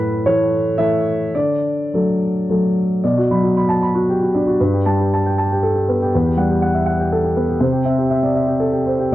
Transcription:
0.00 0.25 A2 soft
0.00 0.25 B4 medium
0.26 0.74 E3 soft
0.26 0.74 A3 soft
0.26 0.74 A4 soft
0.26 0.77 C#5 medium
0.78 1.30 E3 soft
0.78 1.30 A3 soft
0.78 1.31 A4 soft
0.78 1.34 E5 medium
1.35 1.91 D3 soft
1.35 2.48 D5 medium
1.94 2.45 F#3 soft
1.94 2.45 A3 soft
1.94 2.45 A4 soft
2.49 3.00 F#3 soft
2.49 3.00 A3 soft
2.49 3.00 A4 soft
3.04 4.56 B2 soft
3.04 3.24 D5 soft
3.18 3.38 F#4 soft
3.31 3.72 F#3 soft
3.31 3.51 B5 soft
3.43 3.64 F#4 soft
3.57 3.77 B5 soft
3.69 3.82 A5 soft
3.83 4.03 B5 soft
3.95 4.15 F#4 soft
4.09 4.21 G4 soft
4.22 4.42 F#4 soft
4.34 4.60 D4 soft
4.34 4.54 D5 soft
4.47 4.60 F#4 soft
4.60 6.10 G2 soft
4.60 4.81 B4 soft
4.74 4.94 G4 soft
4.86 5.27 G3 soft
4.86 5.07 A5 soft
5.00 5.20 G4 soft
5.14 5.33 A5 soft
5.26 5.38 G5 soft
5.38 5.58 A5 soft
5.52 5.71 G4 soft
5.63 5.76 A4 soft
5.75 5.96 G4 soft
5.88 6.14 B3 soft
5.88 6.08 B4 soft
6.02 6.14 G4 soft
6.14 7.58 E2 soft
6.14 6.33 B4 soft
6.25 6.45 G4 soft
6.37 6.76 G3 soft
6.37 6.57 F#5 soft
6.49 6.69 G4 soft
6.62 6.82 F#5 soft
6.74 6.86 E5 soft
6.86 7.06 F#5 soft
6.99 7.19 G4 soft
7.12 7.25 A4 soft
7.24 7.44 G4 soft
7.37 7.61 B3 soft
7.37 7.56 B4 soft
7.48 7.61 G4 soft
7.60 9.06 C3 medium
7.60 7.80 C5 soft
7.73 7.93 G4 soft
7.85 8.25 C4 soft
7.85 8.05 E5 soft
7.98 8.18 G4 soft
8.10 8.30 E5 soft
8.23 8.35 D5 soft
8.35 8.55 E5 soft
8.47 8.67 G4 soft
8.60 8.73 A4 soft
8.72 8.93 G4 soft
8.86 9.06 C5 soft
8.99 9.11 G4 soft

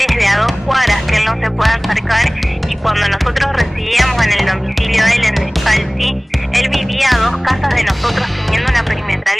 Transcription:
0.08 0.70 A#1 medium
0.08 kick loud
0.08 floor tom medium
0.49 floor tom medium
0.49 mid tom medium
0.87 1.18 D2 medium
0.87 kick loud
0.87 snare medium
0.87 mid tom medium
1.08 floor tom medium
1.27 1.66 A#1 medium
1.65 1.96 F1 medium
1.65 kick loud
1.65 floor tom medium
1.84 mid tom medium
2.04 2.35 F1 medium
2.24 floor tom medium
2.43 2.74 F1 medium
2.43 kick medium
2.63 floor tom medium
2.82 3.13 F1 medium
3.21 3.82 F1 medium
3.21 kick loud
3.21 floor tom medium
3.60 floor tom medium
3.99 4.30 A#1 medium
3.99 kick loud
3.99 snare medium
3.99 mid tom medium
4.19 floor tom medium
4.38 4.69 C2 medium
4.38 mid tom medium
4.78 5.08 C2 medium
4.78 kick loud
4.78 floor tom medium
4.98 mid tom medium
5.17 5.47 C2 medium
5.36 floor tom medium
5.56 6.17 C2 medium
5.56 kick medium
5.56 snare medium
5.76 floor tom medium
6.34 6.95 C2 medium
6.34 kick loud
6.34 floor tom medium
6.74 floor tom medium
6.74 mid tom medium
7.12 7.42 F2 medium
7.12 kick loud
7.12 snare medium
7.50 7.81 F#1 medium
7.50 mid tom medium
7.71 floor tom medium
7.90 8.21 G1 medium
7.90 kick loud
7.90 floor tom medium
7.90 crash medium
8.09 mid tom medium
8.29 8.59 G1 medium
8.48 floor tom medium
8.68 8.98 G1 medium
8.68 kick medium
8.87 floor tom medium
9.08 9.24 G1 medium

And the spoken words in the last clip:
es de a dos cuadras, que él no se puede acercar, y cuando nosotros recibíamos en el domicilio de él en Descalzi, él vivía a dos casas de nosotros teniendo una perimetral